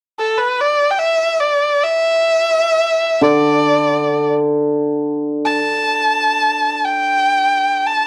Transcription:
0.19 0.40 A4 medium
0.38 0.62 B4 medium
0.61 0.92 D5 medium
0.91 1.01 G5 soft
0.99 1.42 E5 medium
1.40 1.85 D5 medium
1.84 3.23 E5 medium
3.21 5.54 D3 soft
3.21 4.29 D5 medium
5.45 6.86 A5 medium
6.85 7.88 G5 medium
7.87 8.07 A5 medium

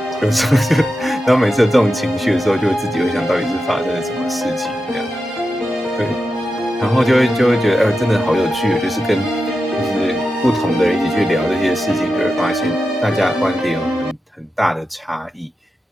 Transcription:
0.00 0.28 C4 medium
0.00 1.03 G4 medium
0.00 0.52 C5 medium
0.00 0.53 D#5 medium
0.28 0.51 C4 medium
0.52 0.75 C5 medium
0.52 1.01 A#5 loud
0.76 0.99 C5 medium
1.01 1.15 C4 medium
1.01 1.24 G#5 loud
1.26 1.74 F5 loud
1.49 1.72 G#4 medium
1.73 1.87 C4 medium
1.73 2.46 D#5 medium
1.97 2.20 C5 medium
2.21 2.44 C4 medium
2.46 2.94 G#5 medium
2.70 2.93 G#4 medium
2.94 3.17 C4 medium
2.94 3.17 G5 medium
3.18 3.42 C5 medium
3.18 3.67 F5 medium
3.43 3.66 C4 medium
3.67 3.90 G#4 medium
3.67 4.40 D#5 medium
4.16 4.39 C4 medium
4.39 4.63 C5 medium
4.39 4.88 G#5 medium
4.65 4.87 C5 medium
4.88 5.02 A#3 medium
4.88 5.10 G5 medium
5.13 5.61 F5 medium
5.37 5.59 F4 medium
5.60 5.74 A#3 medium
5.60 6.29 D#5 medium
5.84 6.08 A#4 medium
6.09 6.32 A#3 medium
6.33 6.81 G#5 medium
6.58 6.81 F4 medium
6.81 7.04 A#3 medium
6.81 7.05 G5 medium
7.05 7.29 A#4 medium
7.05 7.54 F5 medium
7.30 7.53 A#3 medium
7.54 7.68 A#4 medium
7.54 8.27 D#5 medium
8.03 8.26 A#3 medium
8.27 8.49 A#4 medium
8.27 8.75 G#5 loud
8.51 8.74 A#4 medium
8.75 8.89 A#3 medium
8.75 8.99 G5 loud
8.99 9.48 F5 loud
9.24 9.47 D#4 medium
9.47 9.61 A#3 medium
9.47 10.20 D#5 medium
9.72 9.95 G4 medium
9.96 10.19 A#3 medium
10.19 10.68 A#5 loud
10.45 10.68 D#4 medium
10.69 10.92 A#3 medium
10.69 10.91 G5 medium
10.92 11.16 G4 medium
10.92 11.41 F5 medium
11.17 11.40 A#3 medium
11.41 11.55 G4 medium
11.41 12.13 D#5 medium
11.90 12.13 D#4 loud
12.14 12.36 D5 medium
12.14 12.59 D#5 medium
12.37 12.52 D5 loud
12.37 12.62 G5 medium
12.62 12.76 C4 medium
12.62 13.07 D#5 loud
13.11 13.34 G4 medium
13.11 13.59 D5 medium
13.35 13.49 C4 medium
13.58 14.07 C5 medium
13.58 13.82 C5 medium
13.83 14.06 C4 medium
14.07 14.11 D#5 medium

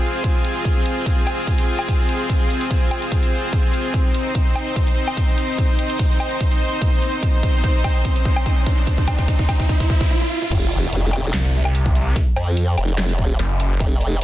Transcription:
0.00 10.06 C4 medium
0.00 3.90 F4 medium
0.00 3.92 G#4 medium
0.24 kick medium
0.24 closed hi-hat medium
0.45 closed hi-hat medium
0.65 kick medium
0.65 closed hi-hat medium
0.86 closed hi-hat medium
1.06 kick medium
1.06 closed hi-hat medium
1.27 closed hi-hat medium
1.27 low woodblock medium
1.47 kick medium
1.47 closed hi-hat medium
1.58 closed hi-hat soft
1.79 low woodblock medium
1.88 kick medium
1.88 closed hi-hat medium
2.09 closed hi-hat medium
2.29 kick medium
2.29 closed hi-hat medium
2.50 closed hi-hat medium
2.61 closed hi-hat soft
2.71 kick medium
2.71 closed hi-hat medium
2.91 closed hi-hat soft
2.91 low woodblock medium
3.02 closed hi-hat soft
3.12 kick medium
3.12 closed hi-hat medium
3.23 closed hi-hat soft
3.53 kick loud
3.53 closed hi-hat medium
3.73 closed hi-hat soft
3.94 10.06 D#4 medium
3.94 10.09 C5 medium
3.94 kick loud
3.94 closed hi-hat medium
3.94 riser medium
4.14 closed hi-hat medium
4.35 kick loud
4.35 closed hi-hat medium
4.56 closed hi-hat soft
4.56 low woodblock medium
4.76 kick loud
4.76 closed hi-hat medium
4.87 closed hi-hat soft
5.08 low woodblock medium
5.17 kick loud
5.17 closed hi-hat medium
5.38 closed hi-hat medium
5.58 kick loud
5.58 closed hi-hat medium
5.79 closed hi-hat medium
5.90 closed hi-hat soft
5.99 kick loud
5.99 closed hi-hat medium
6.20 closed hi-hat medium
6.20 low woodblock medium
6.31 closed hi-hat soft
6.40 kick loud
6.40 closed hi-hat medium
6.51 closed hi-hat medium
6.82 kick loud
6.82 closed hi-hat medium
7.02 closed hi-hat medium
7.23 kick loud
7.23 closed hi-hat medium
7.43 kick loud
7.43 closed hi-hat medium
7.64 kick loud
7.64 closed hi-hat medium
7.84 kick loud
7.84 closed hi-hat medium
7.84 low woodblock medium
8.05 kick loud
8.05 closed hi-hat medium
8.16 closed hi-hat medium
8.25 kick loud
8.36 low woodblock medium
8.46 kick loud
8.46 closed hi-hat medium
8.66 kick loud
8.66 closed hi-hat medium
8.87 kick loud
8.87 closed hi-hat medium
8.98 kick medium
9.08 kick loud
9.08 closed hi-hat medium
9.08 low woodblock medium
9.19 kick loud
9.19 closed hi-hat soft
9.28 kick loud
9.28 closed hi-hat medium
9.39 kick medium
9.49 kick loud
9.49 closed hi-hat medium
9.49 low woodblock medium
9.60 kick medium
9.60 closed hi-hat soft
9.69 kick loud
9.69 closed hi-hat medium
9.80 kick medium
9.80 closed hi-hat medium
9.90 kick loud
10.01 kick loud
10.10 high tom medium
10.21 high tom medium
10.42 mid tom medium
10.51 10.91 F1 medium
10.51 kick loud
10.51 closed hi-hat medium
10.51 crash loud
10.51 impact medium
10.72 closed hi-hat medium
10.92 11.32 F1 loud
10.92 closed hi-hat medium
11.13 closed hi-hat medium
11.13 low woodblock medium
11.24 closed hi-hat soft
11.34 12.14 C2 medium
11.34 snare loud
11.34 clap loud
11.34 closed hi-hat medium
11.45 closed hi-hat medium
11.65 low woodblock medium
11.75 closed hi-hat medium
11.86 kick loud
11.95 closed hi-hat medium
12.16 kick loud
12.16 closed hi-hat medium
12.36 12.76 F2 loud
12.36 closed hi-hat medium
12.36 low woodblock medium
12.57 closed hi-hat medium
12.78 13.21 F1 medium
12.78 closed hi-hat medium
12.78 low woodblock medium
12.88 closed hi-hat soft
12.98 snare loud
12.98 clap medium
12.98 closed hi-hat medium
13.09 closed hi-hat medium
13.19 13.38 E1 medium
13.19 kick medium
13.39 13.79 F#1 loud
13.39 closed hi-hat medium
13.60 closed hi-hat medium
13.80 14.20 F1 medium
13.80 kick loud
13.80 closed hi-hat medium
14.01 closed hi-hat medium

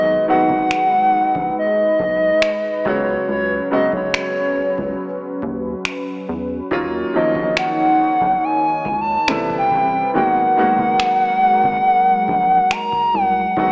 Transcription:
0.00 0.18 B1 medium
0.00 0.19 D#3 medium
0.00 0.19 F#3 medium
0.00 0.19 G#3 medium
0.00 2.82 G#3 medium
0.00 0.20 B3 medium
0.00 2.82 D#4 medium
0.00 0.20 F#4 medium
0.00 6.67 B4 medium
0.00 0.26 D#5 loud
0.28 1.62 D#3 medium
0.28 1.62 F#3 medium
0.28 1.63 G#3 medium
0.28 1.63 B3 medium
0.28 1.63 F#4 medium
0.28 1.53 F#5 loud
0.49 0.66 G#1 medium
0.49 kick medium
0.71 finger snap loud
1.14 1.23 A#1 soft
1.35 1.51 A#1 medium
1.35 kick medium
1.59 2.88 D#5 loud
1.99 2.32 B1 medium
1.99 kick medium
2.42 finger snap loud
2.85 3.18 C#2 loud
2.85 3.54 C#3 medium
2.85 6.67 F#3 medium
2.85 3.54 F#3 medium
2.85 3.54 G#3 medium
2.85 3.55 B3 medium
2.85 6.67 C#4 medium
2.85 3.55 F#4 medium
2.85 3.29 C#5 medium
2.85 kick loud
3.29 3.61 C#2 loud
3.29 3.69 C#5 loud
3.71 5.05 C#3 medium
3.71 5.05 F#3 medium
3.71 5.06 G#3 medium
3.71 5.06 B3 medium
3.71 5.06 F#4 medium
3.71 3.92 D#5 medium
3.92 4.09 B1 medium
3.92 5.61 C#5 medium
3.92 kick medium
4.14 finger snap loud
4.57 4.66 C#2 soft
4.78 4.94 C#2 medium
4.78 kick medium
5.42 5.75 D#2 loud
5.42 kick medium
5.85 finger snap loud
6.29 6.61 E2 medium
6.71 7.03 D#2 loud
6.71 7.04 D#3 medium
6.71 9.26 D#3 medium
6.71 7.05 F#3 medium
6.71 7.05 A#3 medium
6.71 7.05 C#4 medium
6.71 9.25 D#4 medium
6.71 7.06 F4 medium
6.71 9.25 C#5 medium
6.71 kick loud
7.14 8.48 D#3 medium
7.14 8.49 F3 medium
7.14 8.48 F#3 medium
7.14 8.48 A#3 medium
7.14 8.49 C#4 medium
7.14 7.55 D#5 medium
7.35 7.52 A#1 medium
7.35 kick medium
7.57 8.46 F#5 loud
7.57 finger snap loud
8.00 8.09 B1 soft
8.21 8.37 B1 medium
8.21 kick medium
8.44 9.01 G#5 loud
8.85 9.18 C#2 medium
8.85 kick medium
9.01 9.54 A5 loud
9.28 9.61 A1 medium
9.28 9.97 C3 medium
9.28 10.13 C3 medium
9.28 9.97 G3 medium
9.28 10.13 G3 medium
9.28 9.97 A3 medium
9.28 9.98 B3 medium
9.28 9.98 E4 medium
9.28 10.13 B4 medium
9.28 finger snap loud
9.50 kick medium
9.58 10.11 G5 medium
9.71 10.03 A1 medium
9.71 kick medium
10.14 10.46 G#1 loud
10.14 10.47 D#3 medium
10.14 13.53 F#3 medium
10.14 13.53 G#3 medium
10.14 10.48 G#3 medium
10.14 10.48 A#3 medium
10.14 10.48 B3 medium
10.14 10.49 F#4 medium
10.14 13.53 A#4 medium
10.14 12.74 F#5 loud
10.57 11.91 D#3 medium
10.57 11.91 G#3 medium
10.57 11.92 A#3 medium
10.57 11.92 B3 medium
10.57 11.92 F#4 medium
10.78 10.94 F#1 medium
10.78 kick medium
11.00 finger snap loud
11.43 11.51 G#1 soft
11.64 11.80 G#1 medium
11.64 kick medium
12.28 12.60 A#1 loud
12.28 kick medium
12.71 13.16 A#5 loud
12.71 finger snap loud
12.92 kick medium
13.14 13.46 C2 medium
13.14 13.57 F#5 loud
13.57 13.71 B1 medium
13.57 13.71 D#3 medium
13.57 13.71 F#3 medium
13.57 13.71 G#3 medium
13.57 13.71 B3 medium
13.57 13.71 D#4 medium
13.57 13.71 F#4 medium
13.57 13.71 B4 medium
13.57 13.71 F#5 loud
13.57 kick loud

